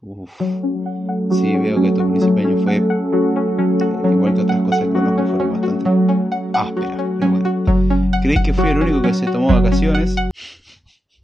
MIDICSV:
0, 0, Header, 1, 5, 480
1, 0, Start_track
1, 0, Key_signature, 3, "minor"
1, 0, Tempo, 454545
1, 425, Time_signature, 4, 2, 24, 8
1, 10887, End_track
2, 0, Start_track
2, 0, Title_t, "Synth pluck"
2, 0, Program_c, 0, 84
2, 422, Note_on_c, 0, 54, 92
2, 666, Note_on_c, 0, 61, 78
2, 906, Note_on_c, 0, 78, 88
2, 1134, Note_off_c, 0, 78, 0
2, 1147, Note_on_c, 0, 78, 96
2, 1363, Note_off_c, 0, 54, 0
2, 1376, Note_on_c, 0, 54, 80
2, 1613, Note_off_c, 0, 61, 0
2, 1626, Note_on_c, 0, 61, 76
2, 1851, Note_off_c, 0, 61, 0
2, 1863, Note_on_c, 0, 61, 90
2, 2107, Note_on_c, 0, 66, 79
2, 2327, Note_off_c, 0, 54, 0
2, 2340, Note_on_c, 0, 54, 96
2, 2346, Note_off_c, 0, 78, 0
2, 2569, Note_off_c, 0, 61, 0
2, 2581, Note_on_c, 0, 61, 78
2, 2823, Note_on_c, 0, 78, 91
2, 3049, Note_off_c, 0, 78, 0
2, 3062, Note_on_c, 0, 78, 94
2, 3287, Note_off_c, 0, 54, 0
2, 3299, Note_on_c, 0, 54, 79
2, 3305, Note_off_c, 0, 66, 0
2, 3536, Note_off_c, 0, 61, 0
2, 3549, Note_on_c, 0, 61, 80
2, 3773, Note_off_c, 0, 61, 0
2, 3786, Note_on_c, 0, 61, 94
2, 4022, Note_on_c, 0, 66, 83
2, 4258, Note_off_c, 0, 54, 0
2, 4263, Note_off_c, 0, 66, 0
2, 4263, Note_off_c, 0, 78, 0
2, 4265, Note_off_c, 0, 61, 0
2, 4270, Note_on_c, 0, 54, 87
2, 4505, Note_on_c, 0, 61, 75
2, 4743, Note_on_c, 0, 78, 86
2, 4970, Note_off_c, 0, 78, 0
2, 4983, Note_on_c, 0, 78, 104
2, 5214, Note_off_c, 0, 54, 0
2, 5226, Note_on_c, 0, 54, 72
2, 5454, Note_off_c, 0, 61, 0
2, 5466, Note_on_c, 0, 61, 80
2, 5686, Note_off_c, 0, 61, 0
2, 5699, Note_on_c, 0, 61, 87
2, 5943, Note_on_c, 0, 66, 79
2, 6167, Note_off_c, 0, 54, 0
2, 6180, Note_on_c, 0, 54, 92
2, 6184, Note_off_c, 0, 78, 0
2, 6414, Note_off_c, 0, 61, 0
2, 6426, Note_on_c, 0, 61, 76
2, 6670, Note_on_c, 0, 78, 75
2, 6896, Note_off_c, 0, 78, 0
2, 6908, Note_on_c, 0, 78, 99
2, 7134, Note_off_c, 0, 54, 0
2, 7144, Note_off_c, 0, 66, 0
2, 7146, Note_on_c, 0, 54, 77
2, 7365, Note_off_c, 0, 61, 0
2, 7378, Note_on_c, 0, 61, 76
2, 7607, Note_off_c, 0, 61, 0
2, 7620, Note_on_c, 0, 61, 98
2, 7866, Note_on_c, 0, 66, 77
2, 8091, Note_off_c, 0, 54, 0
2, 8102, Note_off_c, 0, 61, 0
2, 8104, Note_on_c, 0, 54, 92
2, 8105, Note_off_c, 0, 66, 0
2, 8106, Note_off_c, 0, 78, 0
2, 8347, Note_on_c, 0, 61, 78
2, 8586, Note_on_c, 0, 78, 92
2, 8815, Note_off_c, 0, 78, 0
2, 8828, Note_on_c, 0, 78, 94
2, 9043, Note_off_c, 0, 54, 0
2, 9056, Note_on_c, 0, 54, 81
2, 9292, Note_off_c, 0, 61, 0
2, 9305, Note_on_c, 0, 61, 77
2, 9532, Note_off_c, 0, 61, 0
2, 9544, Note_on_c, 0, 61, 92
2, 9788, Note_on_c, 0, 66, 83
2, 10007, Note_off_c, 0, 54, 0
2, 10020, Note_on_c, 0, 54, 99
2, 10026, Note_off_c, 0, 78, 0
2, 10249, Note_off_c, 0, 61, 0
2, 10261, Note_on_c, 0, 61, 81
2, 10502, Note_on_c, 0, 78, 90
2, 10729, Note_off_c, 0, 78, 0
2, 10742, Note_on_c, 0, 78, 92
2, 10887, Note_off_c, 0, 54, 0
2, 10887, Note_off_c, 0, 61, 0
2, 10887, Note_off_c, 0, 66, 0
2, 10887, Note_off_c, 0, 78, 0
2, 10887, End_track
3, 0, Start_track
3, 0, Title_t, "Analog synth pad"
3, 0, Program_c, 1, 89
3, 424, Note_on_c, 1, 61, 75
3, 424, Note_on_c, 1, 69, 90
3, 425, Note_on_c, 1, 54, 80
3, 425, Note_on_c, 1, 57, 76
3, 4226, Note_off_c, 1, 54, 0
3, 4226, Note_off_c, 1, 57, 0
3, 4265, Note_on_c, 1, 54, 80
3, 4265, Note_on_c, 1, 57, 74
3, 8062, Note_off_c, 1, 61, 0
3, 8062, Note_off_c, 1, 69, 0
3, 8066, Note_off_c, 1, 54, 0
3, 8066, Note_off_c, 1, 57, 0
3, 10887, End_track
4, 0, Start_track
4, 0, Title_t, "Synth keys"
4, 0, Program_c, 2, 88
4, 424, Note_on_c, 2, 54, 89
4, 1385, Note_on_c, 2, 66, 93
4, 1852, Note_off_c, 2, 54, 0
4, 1864, Note_on_c, 2, 54, 78
4, 2330, Note_off_c, 2, 54, 0
4, 2343, Note_on_c, 2, 54, 87
4, 3293, Note_off_c, 2, 66, 0
4, 3305, Note_on_c, 2, 66, 96
4, 3772, Note_off_c, 2, 54, 0
4, 3785, Note_on_c, 2, 54, 77
4, 4253, Note_off_c, 2, 54, 0
4, 4265, Note_off_c, 2, 66, 0
4, 4265, Note_on_c, 2, 54, 91
4, 5225, Note_on_c, 2, 66, 91
4, 5692, Note_off_c, 2, 54, 0
4, 5705, Note_on_c, 2, 54, 78
4, 6172, Note_off_c, 2, 54, 0
4, 6185, Note_on_c, 2, 54, 98
4, 7131, Note_off_c, 2, 66, 0
4, 7144, Note_on_c, 2, 66, 94
4, 7611, Note_off_c, 2, 54, 0
4, 7624, Note_on_c, 2, 54, 81
4, 8092, Note_off_c, 2, 54, 0
4, 8104, Note_off_c, 2, 66, 0
4, 8105, Note_on_c, 2, 54, 94
4, 9065, Note_on_c, 2, 66, 100
4, 9532, Note_off_c, 2, 54, 0
4, 9545, Note_on_c, 2, 54, 80
4, 10010, Note_off_c, 2, 54, 0
4, 10023, Note_on_c, 2, 54, 93
4, 10887, Note_off_c, 2, 54, 0
4, 10887, Note_off_c, 2, 66, 0
4, 10887, End_track
5, 0, Start_track
5, 0, Title_t, "808-style bass"
5, 0, Program_c, 3, 38
5, 8104, Note_on_c, 3, 30, 114
5, 8795, Note_off_c, 3, 30, 0
5, 8824, Note_on_c, 3, 30, 101
5, 9516, Note_off_c, 3, 30, 0
5, 10024, Note_on_c, 3, 30, 115
5, 10887, Note_off_c, 3, 30, 0
5, 10887, End_track
0, 0, End_of_file